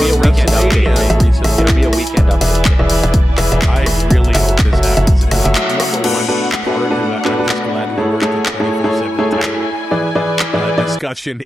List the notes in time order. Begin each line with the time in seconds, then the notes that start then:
Already playing: B1 A3 B3 D4 F#4 A4 B4 D5 F#5
0.13 closed hi-hat
0.23 A1 A3 G#4 A4 C#5 E5, kick, closed hi-hat
0.37 closed hi-hat
0.48 A1 A3 G#4 A4 C#5 E5, open hi-hat
0.61 F#4, closed hi-hat
0.72 kick, clap, closed hi-hat
0.86 A1 A3 G#4 A4 C#5 E5 G#5, cross-stick
0.91 C#5
0.96 open hi-hat
1.10 A1 A3 G#4 A4 C#5 E5, closed hi-hat
1.20 kick, closed hi-hat
1.44 A1 A3 G#4 A4 C#5 E5, cross-stick, open hi-hat
1.58 A1 A3 E4 G#4 A4 C#5 E5, closed hi-hat
1.68 kick, clap, closed hi-hat
1.83 closed hi-hat
1.93 cross-stick, open hi-hat
2.07 closed hi-hat
2.17 E1 E3 G#4 B4 D5 E5, kick, closed hi-hat
2.23 B4
2.28 D5, closed hi-hat
2.41 E1 E3 G#4 B4 D5 E5, open hi-hat
2.55 closed hi-hat
2.65 kick, clap, closed hi-hat
2.79 E1 E3 G#4 B4 D5 E5, cross-stick
2.90 open hi-hat
3.03 E1 E3 G#4 B4 D5 E5, closed hi-hat
3.14 kick, closed hi-hat
3.38 E1 E3 G#4 B4 D5 E5, cross-stick, clap, open hi-hat
3.52 E1 E3 G#4 B4 D5 E5, closed hi-hat
3.62 kick, clap, closed hi-hat
3.76 closed hi-hat
3.86 cross-stick, open hi-hat
4.00 closed hi-hat
4.10 F#1 F#3 F#4 A4 C#5 E5, kick, closed hi-hat
4.24 closed hi-hat
4.31 F#1 F#3 A3 F#4 A4 C#5 E5, clap, open hi-hat
4.49 closed hi-hat
4.59 kick, clap, closed hi-hat
4.73 F#1 F#3 F#4 A4 C#5 E5, cross-stick
4.78 F#5
4.83 open hi-hat
4.97 F#1 F#3 F#4 A4 C#5 E5, closed hi-hat
5.07 kick, closed hi-hat
5.21 closed hi-hat
5.31 F#1 F#3 F#4 A4 C#5 E5, cross-stick, open hi-hat
5.45 F#1 F#3 F#4 A4 C#5 E5, closed hi-hat
5.55 clap, closed hi-hat
5.70 closed hi-hat
5.80 cross-stick, open hi-hat
5.94 closed hi-hat
6.04 B2 D4 F#4 A4 B4, crash
6.28 B2 D4 F#4 A4 B4
6.52 clap
6.66 B2 D4 F#4 A4 B4
6.91 B2 D4 F#4 A4 B4
7.25 B2 D4 F#4 A4 B4, clap
7.39 B2 D4 F#4 A4 B4
7.49 clap
7.97 A3 E4 G#4 A4 C#5
8.05 C#5
8.15 G#5
8.22 A3 E4 G#4 A4 C#5, clap
8.46 clap
8.60 A3 E4 G#4 A4 C#5
8.84 A3 E4 G#4 A4 C#5
9.19 A3 E4 G#4 A4 C#5
9.32 A3 E4 G#4 A4 C#5
9.42 clap
9.81 D5
9.90 E3 E4 G#4 B4 D5
10.15 E3 E4 G#4 B4 D5
10.39 clap
10.53 E3 E4 G#4 B4 D5
10.78 E3 E4 G#4 B4 D5